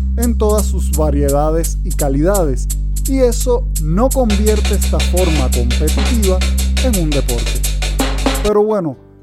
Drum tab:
HH |----------------|----------------|----------------|x-xxx-x-x-o-x-x-|
SH |--x--xx---x---x-|--x--xx---x---x-|-xx--xx---x---x-|--x--xx---x---x-|
SD |----------------|----------------|----------------|----------------|

HH |x-x-x-x-x-x-x-x-|x-xxx-x-x-x-xx-x|
SH |--x--xx---x---x-|--x--xx---x---x-|
SD |---o------------|----------o--o--|